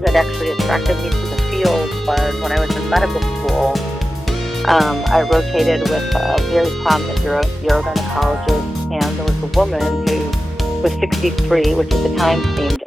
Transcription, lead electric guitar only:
0.08 0.61 G4 medium
0.61 1.13 A#4 loud
1.14 1.66 G#4 medium
1.67 1.92 G4 medium
1.92 3.98 G#4 medium
4.29 4.82 A#4 medium
4.81 5.35 F5 loud
5.34 5.87 C#5 medium
5.87 6.41 C5 medium
6.39 6.65 A#4 medium
6.66 7.14 G#4 medium
12.17 12.69 G4 medium
12.70 12.76 A#4 loud

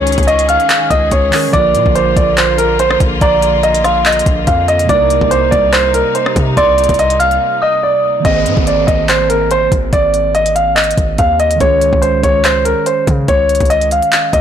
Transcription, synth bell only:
0.00 0.45 C#6 loud
0.49 0.88 F6 medium
0.90 1.50 D#6 medium
1.54 2.34 D6 loud
3.22 3.81 A#5 loud
3.85 4.04 C6 medium
4.89 5.69 D6 loud
6.57 7.16 C6 loud
7.20 7.59 F6 medium
7.62 8.21 D#6 medium

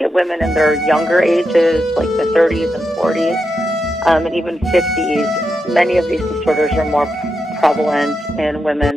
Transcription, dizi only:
0.41 0.96 F#5 medium
0.95 1.23 E5 medium
1.21 1.48 D5 medium
1.47 2.02 B4 medium
2.01 2.45 A4 medium
2.45 2.53 D5 medium
2.51 2.80 B4 medium
2.78 3.06 D5 medium
3.04 3.32 E5 medium
3.30 3.45 F#5 medium
3.43 4.35 E5 medium
4.64 5.18 F#5 medium
5.16 5.44 E5 medium
5.43 5.66 D5 medium
5.67 6.22 B4 medium
6.20 6.45 A4 medium
6.46 6.74 F#5 medium
6.72 6.83 E5 medium
6.81 6.90 F#5 medium
6.88 6.98 E5 medium
6.96 7.06 F#5 medium
7.05 7.14 E5 medium
7.13 7.24 F#5 soft
7.22 7.31 E5 soft
7.30 7.39 F#5 medium
7.38 7.46 E5 medium
7.45 7.55 F#5 medium
7.54 7.62 E5 medium
7.61 7.70 F#5 medium
7.69 7.79 E5 medium
7.77 7.86 F#5 medium
7.85 8.29 E5 medium
8.82 8.91 A4 medium

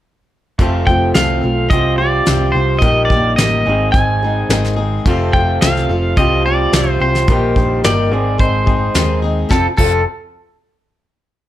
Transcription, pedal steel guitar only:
0.87 1.14 G5 medium
1.14 1.73 F5 medium
1.70 1.98 D#5 medium
1.98 2.56 D5 medium
2.52 2.79 C5 medium
2.79 3.05 D#5 medium
3.05 3.36 D5 medium
3.36 3.89 D#5 medium
3.92 4.73 G#5 medium
5.33 5.61 G5 loud
5.61 6.18 F5 loud
6.17 6.43 D#5 medium
6.46 6.90 D5 medium
6.90 7.02 C5 medium
7.02 7.80 C5 medium
7.85 8.40 D5 medium
8.40 9.19 C5 medium
9.51 9.66 A4 medium
9.77 10.04 A4 medium

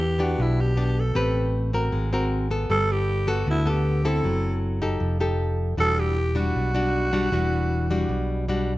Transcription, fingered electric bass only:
0.00 0.34 E2 medium
0.38 1.11 B1 medium
1.15 1.88 A1 medium
1.92 2.65 G#1 medium
2.69 3.42 G1 medium
3.46 4.20 D2 medium
4.24 4.97 F#1 medium
5.01 5.74 F1 medium
5.77 6.51 E1 medium
6.55 7.28 B1 medium
7.32 8.05 E1 medium
8.09 8.77 B1 medium

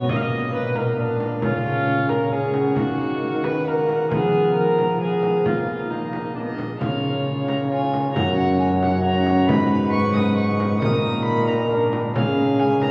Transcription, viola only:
0.00 0.10 C#5 medium
0.09 0.17 D#5 medium
0.16 0.24 F5 medium
0.22 0.52 D#5 medium
0.53 0.77 B4 medium
0.75 0.98 A#4 medium
1.42 2.11 F4 loud
2.09 2.33 A#4 medium
2.32 2.76 G#4 medium
2.77 3.46 F#4 medium
3.44 3.69 B4 medium
3.67 4.10 A#4 medium
4.11 4.54 G#4 medium
4.55 4.99 A#4 medium
5.01 5.47 G#4 medium
5.46 5.91 F4 medium
5.90 6.34 D#4 medium
6.35 6.43 D4 soft
6.42 6.50 B3 soft
6.49 6.80 D4 medium
6.81 7.66 C#5 medium
7.70 8.13 C#5 medium
8.14 9.02 C#5 medium
9.04 9.50 C#5 medium
9.48 10.81 B4 medium
10.82 11.69 A#4 medium
11.71 12.14 A#4 medium
12.15 12.91 G#4 medium

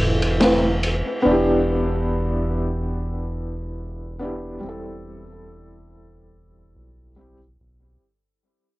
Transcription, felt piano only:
0.00 0.35 A3 medium
0.00 0.36 C4 medium
0.00 0.38 E4 medium
0.00 0.39 A4 medium
0.40 0.60 A3 medium
0.40 0.61 C4 medium
0.40 0.62 E4 medium
0.44 0.63 B4 medium
1.22 4.15 B3 medium
1.22 4.17 D4 medium
1.28 4.18 E4 medium
1.28 4.20 G4 medium
4.19 4.58 B3 medium
4.19 4.59 D4 medium
4.19 4.60 E4 medium
4.23 4.60 G4 medium
4.60 7.11 G3 medium
4.60 7.12 C4 medium
4.66 7.14 E4 medium
4.66 7.15 A4 medium
7.16 7.37 G3 medium
7.16 7.37 C4 medium
7.16 7.38 E4 medium
7.21 7.39 G4 medium

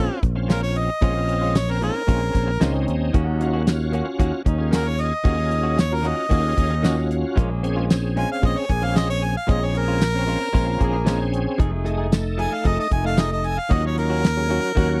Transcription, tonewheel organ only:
0.00 0.19 C4 medium
0.00 0.19 C#4 medium
0.00 0.20 F4 medium
0.36 0.90 C4 medium
0.36 0.90 C#4 medium
0.36 0.90 F4 medium
1.02 1.56 C4 medium
1.02 1.57 C#4 medium
1.02 1.57 F4 medium
1.68 1.79 C4 medium
1.68 1.79 C#4 medium
1.68 1.79 A#4 medium
1.81 2.03 C4 medium
1.81 2.03 C#4 medium
1.81 2.03 D#4 medium
2.08 2.51 C4 medium
2.08 2.52 C#4 medium
2.08 2.52 G#4 medium
2.60 3.14 C4 medium
2.60 3.14 C#4 medium
2.60 3.14 D#4 loud
3.41 3.62 C#4 loud
3.41 3.63 F4 medium
3.41 3.63 F#4 loud
3.67 4.42 C#4 medium
3.67 4.42 F4 medium
3.67 4.42 F#4 medium
4.59 5.13 C#4 medium
4.59 5.13 F4 medium
4.59 5.13 G#4 medium
5.24 5.79 C#4 medium
5.24 5.79 F4 medium
5.24 5.79 G#4 medium
5.91 6.02 C#4 medium
5.91 6.02 F4 medium
5.91 6.02 F#4 medium
6.05 6.27 C#4 medium
6.05 6.27 F4 medium
6.05 6.27 F#4 medium
6.31 6.75 C#4 medium
6.31 6.75 F4 medium
6.31 6.75 G#4 medium
6.84 7.37 C#4 medium
6.84 7.37 F4 medium
6.84 7.37 F#4 loud
7.63 7.85 C4 loud
7.63 7.85 C#4 medium
7.63 7.85 G#4 loud
7.90 8.65 C4 medium
7.90 8.65 C#4 medium
7.90 8.66 G#4 loud
8.82 9.36 C4 medium
8.82 9.36 C#4 medium
8.82 9.36 G#4 medium
9.48 10.02 C4 medium
9.48 10.02 C#4 medium
9.48 10.02 G#4 medium
10.14 10.25 C4 medium
10.14 10.25 C#4 medium
10.14 10.25 A#4 medium
10.27 10.49 C4 medium
10.27 10.49 C#4 medium
10.27 10.49 A#4 medium
10.52 10.96 C4 medium
10.52 10.97 C#4 medium
10.52 10.97 F4 loud
11.06 11.59 C4 medium
11.06 11.59 C#4 medium
11.06 11.59 G#4 loud
11.85 12.07 A3 medium
11.85 12.08 D#4 medium
11.85 12.07 G#4 loud
12.12 12.88 A3 medium
12.12 12.88 D#4 medium
12.12 12.88 A4 medium
13.04 13.59 A3 medium
13.04 13.59 D#4 medium
13.04 13.59 A4 medium
13.70 14.25 F#3 medium
13.70 14.25 C#4 medium
13.70 14.25 F4 medium
14.37 14.48 F#3 medium
14.37 14.48 C#4 medium
14.37 14.48 G#4 medium
14.51 14.72 F#3 medium
14.51 14.72 C#4 medium
14.51 14.72 F#4 medium
14.77 15.00 F#3 loud
14.77 15.00 C#4 medium
14.77 15.00 F#4 loud

